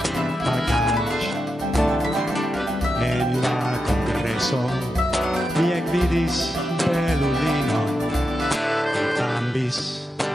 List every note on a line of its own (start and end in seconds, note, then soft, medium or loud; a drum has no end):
0.00 0.12 B2 medium
0.00 0.10 G#4 medium
0.00 0.14 G#4 medium
0.00 0.14 B4 medium
0.00 0.13 E5 medium
0.00 pandeiro medium
0.00 shaker medium
0.00 surdo soft
0.14 0.65 E3 medium
0.14 0.30 B3 medium
0.14 0.30 D4 medium
0.14 0.27 D4 medium
0.14 0.30 G#4 medium
0.14 0.28 G#4 medium
0.14 0.28 B4 medium
0.14 0.65 E5 loud
0.14 0.27 E5 medium
0.14 pandeiro medium
0.14 tamborim medium
0.14 shaker medium
0.14 surdo medium
0.28 0.41 G#4 soft
0.28 0.41 B4 soft
0.28 0.41 E5 soft
0.28 pandeiro soft
0.28 shaker soft
0.40 0.66 B3 medium
0.40 0.66 D4 soft
0.40 0.67 G#4 medium
0.40 muted cavaquinho stroke soft
0.40 pandeiro medium
0.40 tamborim medium
0.40 surdo soft
0.53 0.81 G#4 medium
0.53 0.80 B4 medium
0.53 0.80 E5 medium
0.53 pandeiro medium
0.53 shaker medium
0.53 surdo soft
0.67 1.19 B2 medium
0.67 0.94 G#5 loud
0.67 pandeiro medium
0.67 tamborim medium
0.67 shaker medium
0.67 surdo loud
0.81 1.17 B3 medium
0.81 1.18 D4 medium
0.81 1.18 G#4 medium
0.81 0.94 G#4 soft
0.81 0.94 B4 soft
0.81 0.94 E5 soft
0.81 pandeiro soft
0.81 shaker soft
0.94 1.07 D4 medium
0.94 1.07 G#4 medium
0.94 1.07 B4 medium
0.94 1.06 E5 medium
0.94 1.09 B5 loud
0.94 pandeiro medium
1.07 1.21 G#4 medium
1.07 1.21 B4 medium
1.07 1.20 E5 medium
1.07 1.77 C6 loud
1.07 pandeiro medium
1.07 tamborim medium
1.07 shaker medium
1.07 surdo soft
1.21 1.72 A2 medium
1.21 1.57 G3 medium
1.21 1.57 C4 medium
1.21 1.57 E4 medium
1.21 1.34 A4 medium
1.21 1.35 C5 medium
1.21 1.35 E5 medium
1.21 1.34 G5 medium
1.21 pandeiro medium
1.21 shaker medium
1.21 surdo medium
1.35 1.47 C5 soft
1.35 1.48 E5 soft
1.35 1.47 G5 soft
1.35 pandeiro soft
1.35 tamborim medium
1.35 shaker soft
1.47 muted cavaquinho stroke soft
1.47 pandeiro medium
1.47 tamborim medium
1.59 1.97 G3 medium
1.59 1.97 C4 medium
1.59 1.97 E4 medium
1.59 1.88 C5 medium
1.59 1.88 E5 medium
1.59 1.87 G5 medium
1.59 pandeiro medium
1.59 shaker medium
1.59 surdo soft
1.74 2.26 E3 medium
1.74 2.04 A5 medium
1.74 pandeiro medium
1.74 tamborim medium
1.74 shaker medium
1.74 surdo loud
1.88 2.00 C5 soft
1.88 2.01 E5 soft
1.88 2.01 G5 medium
1.88 pandeiro soft
1.88 shaker soft
2.00 2.24 G3 soft
2.00 2.24 C4 medium
2.00 2.24 E4 medium
2.00 2.13 A4 soft
2.00 2.14 C5 soft
2.00 2.13 E5 soft
2.00 2.12 G5 soft
2.00 pandeiro medium
2.00 tamborim medium
2.00 shaker medium
2.04 2.16 B5 loud
2.13 2.27 C5 medium
2.13 2.27 E5 medium
2.13 2.26 G5 medium
2.13 2.84 C6 loud
2.13 pandeiro medium
2.13 shaker medium
2.13 surdo soft
2.27 2.79 A2 medium
2.27 2.64 G3 medium
2.27 2.65 C4 medium
2.27 2.65 E4 medium
2.27 2.40 A4 medium
2.27 2.40 C5 medium
2.27 2.41 E5 medium
2.27 2.41 G5 medium
2.27 pandeiro medium
2.27 tamborim medium
2.27 shaker medium
2.27 surdo medium
2.42 2.53 C5 soft
2.42 2.53 E5 soft
2.42 2.53 G5 soft
2.42 pandeiro soft
2.42 shaker soft
2.53 muted cavaquinho stroke soft
2.53 pandeiro medium
2.53 tamborim medium
2.53 surdo soft
2.66 3.04 G3 medium
2.66 3.04 C4 medium
2.66 3.04 E4 medium
2.66 2.94 C5 medium
2.66 2.93 E5 medium
2.66 2.93 G5 medium
2.66 pandeiro medium
2.66 shaker medium
2.66 surdo soft
2.81 3.33 E3 medium
2.81 3.10 E5 medium
2.81 pandeiro medium
2.81 tamborim medium
2.81 shaker medium
2.81 surdo medium
2.95 3.06 C5 soft
2.95 3.07 E5 soft
2.95 3.07 G5 soft
2.95 pandeiro soft
2.95 shaker soft
3.07 3.24 G3 medium
3.07 3.24 C4 medium
3.07 3.24 E4 medium
3.07 3.20 A4 medium
3.07 3.20 C5 soft
3.07 3.20 E5 medium
3.07 3.19 G5 medium
3.07 pandeiro medium
3.07 shaker medium
3.11 3.18 F5 medium
3.20 3.34 C5 medium
3.20 3.33 E5 medium
3.20 3.33 G5 medium
3.20 pandeiro medium
3.20 tamborim medium
3.20 shaker medium
3.20 surdo soft
3.33 3.86 B2 medium
3.33 3.58 F#3 medium
3.33 3.58 A3 medium
3.33 3.46 D#4 medium
3.33 3.58 D#4 medium
3.33 3.47 A4 medium
3.33 3.47 B4 medium
3.33 3.45 D#5 medium
3.33 pandeiro medium
3.33 shaker medium
3.33 surdo medium
3.38 3.63 F#5 medium
3.47 3.59 A4 soft
3.47 3.60 B4 soft
3.47 3.60 D#5 soft
3.47 pandeiro soft
3.47 tamborim medium
3.47 shaker soft
3.60 3.97 F#3 medium
3.60 3.98 A3 medium
3.60 3.97 D#4 medium
3.60 muted cavaquinho stroke soft
3.60 pandeiro medium
3.60 tamborim medium
3.60 shaker medium
3.65 3.90 F#5 medium
3.71 4.00 A4 medium
3.71 3.99 B4 medium
3.71 3.99 D#5 medium
3.71 pandeiro medium
3.71 shaker medium
3.71 surdo soft
3.88 4.39 F#2 medium
3.88 4.16 D#5 medium
3.88 pandeiro medium
3.88 tamborim medium
3.88 shaker medium
3.88 surdo loud
4.00 4.24 F#3 medium
4.00 4.24 A3 medium
4.00 4.25 D#4 medium
4.00 4.13 A4 soft
4.00 4.13 B4 soft
4.00 4.13 D#5 soft
4.00 pandeiro soft
4.00 shaker soft
4.13 4.26 D#4 soft
4.13 4.26 A4 soft
4.13 4.26 B4 soft
4.13 4.22 B4 medium
4.13 4.24 D#5 medium
4.13 pandeiro medium
4.13 tamborim medium
4.13 shaker medium
4.25 4.37 F#3 medium
4.25 4.37 A3 medium
4.25 4.37 D#4 medium
4.25 4.39 A4 medium
4.25 4.40 B4 medium
4.25 4.39 D#5 medium
4.25 pandeiro medium
4.25 shaker medium
4.25 surdo soft
4.31 4.92 D#5 medium
4.40 4.92 B2 medium
4.40 4.64 F#3 medium
4.40 4.64 A3 soft
4.40 4.53 D#4 medium
4.40 4.64 D#4 medium
4.40 4.53 A4 medium
4.40 4.54 B4 medium
4.40 4.54 D#5 medium
4.40 pandeiro medium
4.40 tamborim medium
4.40 shaker medium
4.40 surdo medium
4.55 4.66 A4 soft
4.55 4.66 B4 soft
4.55 4.67 D#5 soft
4.55 pandeiro soft
4.55 shaker soft
4.67 4.93 F#3 medium
4.67 4.93 A3 medium
4.67 4.94 D#4 medium
4.67 muted cavaquinho stroke soft
4.67 pandeiro medium
4.67 tamborim medium
4.67 surdo soft
4.79 5.07 A4 soft
4.79 5.06 B4 medium
4.79 5.06 D#5 medium
4.79 pandeiro medium
4.79 shaker medium
4.79 surdo soft
4.95 5.45 F#2 medium
4.95 5.23 E5 loud
4.95 pandeiro medium
4.95 tamborim medium
4.95 shaker medium
4.95 surdo loud
5.08 5.31 F#3 medium
5.08 5.31 A3 medium
5.08 5.31 D#4 medium
5.08 5.21 A4 soft
5.08 5.21 B4 soft
5.08 5.20 D#5 soft
5.08 pandeiro soft
5.08 shaker soft
5.21 5.33 D#4 medium
5.21 5.34 A4 medium
5.21 5.34 B4 medium
5.21 5.33 D#5 medium
5.21 5.36 F#5 medium
5.21 pandeiro medium
5.21 shaker medium
5.33 5.70 B3 medium
5.33 5.70 D4 medium
5.33 5.70 G4 medium
5.33 5.47 A4 medium
5.33 5.47 B4 medium
5.33 5.47 D#5 medium
5.33 6.31 G5 medium
5.33 pandeiro medium
5.33 tamborim medium
5.33 shaker medium
5.33 surdo soft
5.48 5.99 E3 medium
5.48 5.60 D4 medium
5.48 5.61 G4 medium
5.48 5.61 B4 medium
5.48 5.61 E5 medium
5.48 pandeiro medium
5.48 shaker medium
5.48 surdo medium
5.63 5.75 G4 soft
5.63 5.75 B4 soft
5.63 5.74 E5 soft
5.63 pandeiro soft
5.63 tamborim medium
5.63 shaker soft
5.73 6.10 B3 medium
5.73 6.10 D4 soft
5.73 6.10 G4 medium
5.73 muted cavaquinho stroke soft
5.73 pandeiro medium
5.73 tamborim medium
5.87 6.14 G4 medium
5.87 6.14 B4 medium
5.87 6.13 E5 medium
5.87 pandeiro medium
5.87 shaker medium
5.87 surdo soft
6.01 6.52 B2 medium
6.01 pandeiro medium
6.01 tamborim medium
6.01 shaker medium
6.01 surdo loud
6.15 6.37 B3 medium
6.15 6.38 D4 medium
6.15 6.38 G4 medium
6.15 6.26 G4 soft
6.15 6.28 B4 soft
6.15 6.27 E5 medium
6.15 pandeiro soft
6.15 shaker soft
6.27 6.40 D4 soft
6.27 6.40 G4 soft
6.27 6.40 B4 medium
6.27 6.56 C5 medium
6.27 6.39 E5 medium
6.27 pandeiro medium
6.27 tamborim medium
6.27 shaker medium
6.40 6.50 B3 medium
6.40 6.50 D4 medium
6.40 6.50 G4 medium
6.40 6.53 G4 medium
6.40 6.53 B4 medium
6.40 6.53 E5 medium
6.40 pandeiro medium
6.40 shaker medium
6.40 surdo soft
6.54 7.05 E3 medium
6.54 6.70 B3 medium
6.54 6.67 D4 medium
6.54 6.71 D4 medium
6.54 6.67 G4 medium
6.54 6.71 G4 medium
6.54 6.67 B4 medium
6.54 7.06 D5 medium
6.54 6.66 E5 medium
6.54 pandeiro medium
6.54 tamborim medium
6.54 shaker medium
6.54 surdo medium
6.68 6.80 G4 soft
6.68 6.80 B4 soft
6.68 6.80 E5 soft
6.68 pandeiro soft
6.68 shaker soft
6.79 7.16 B3 medium
6.79 7.16 D4 medium
6.79 7.16 G4 medium
6.79 muted cavaquinho stroke soft
6.79 pandeiro medium
6.79 tamborim medium
6.93 7.21 G4 soft
6.93 7.20 B4 medium
6.93 7.20 E5 medium
6.93 pandeiro medium
6.93 shaker medium
6.93 surdo soft
7.06 7.58 B2 medium
7.06 pandeiro medium
7.06 tamborim medium
7.06 shaker medium
7.06 surdo medium
7.11 7.36 G5 medium
7.19 7.56 B3 medium
7.19 7.56 D4 medium
7.19 7.56 G4 medium
7.19 7.33 G4 soft
7.19 7.34 B4 soft
7.19 7.33 E5 medium
7.19 pandeiro soft
7.19 shaker soft
7.34 7.46 D4 medium
7.34 7.46 G4 medium
7.34 7.46 B4 medium
7.34 7.45 E5 medium
7.34 7.42 A5 medium
7.34 pandeiro medium
7.47 7.60 G4 medium
7.47 7.60 B4 medium
7.47 7.59 E5 medium
7.47 8.42 B5 loud
7.47 pandeiro medium
7.47 tamborim medium
7.47 shaker medium
7.47 surdo soft
7.59 8.11 G2 medium
7.59 7.83 F3 medium
7.59 7.83 B3 medium
7.59 7.83 D4 medium
7.59 7.73 F4 medium
7.59 7.73 G4 medium
7.59 7.73 B4 medium
7.59 7.73 D5 medium
7.59 pandeiro medium
7.59 shaker medium
7.59 surdo medium
7.75 7.86 G4 soft
7.75 7.87 B4 soft
7.75 7.87 D5 medium
7.75 pandeiro soft
7.75 tamborim medium
7.75 shaker soft
7.86 8.22 F3 medium
7.86 8.23 B3 medium
7.86 8.23 D4 medium
7.86 muted cavaquinho stroke soft
7.86 pandeiro medium
7.86 tamborim medium
7.86 shaker medium
7.99 8.27 G4 medium
7.99 8.26 B4 medium
7.99 8.26 D5 medium
7.99 pandeiro medium
7.99 shaker medium
7.99 surdo soft
8.13 8.56 D3 medium
8.13 pandeiro medium
8.13 tamborim medium
8.13 shaker medium
8.13 surdo loud
8.26 8.49 F3 medium
8.26 8.49 B3 medium
8.26 8.50 D4 medium
8.26 8.39 G4 soft
8.26 8.39 B4 soft
8.26 8.40 D5 medium
8.26 pandeiro soft
8.26 shaker soft
8.39 8.52 F4 soft
8.39 8.52 G4 soft
8.39 8.52 B4 soft
8.39 8.50 D5 soft
8.39 8.56 E5 medium
8.39 pandeiro medium
8.39 tamborim medium
8.51 8.56 F3 medium
8.51 8.56 B3 medium
8.51 8.56 D4 medium
8.51 8.56 D5 medium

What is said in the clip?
bagage en la congreso mi ekvidis belulinon. Tambis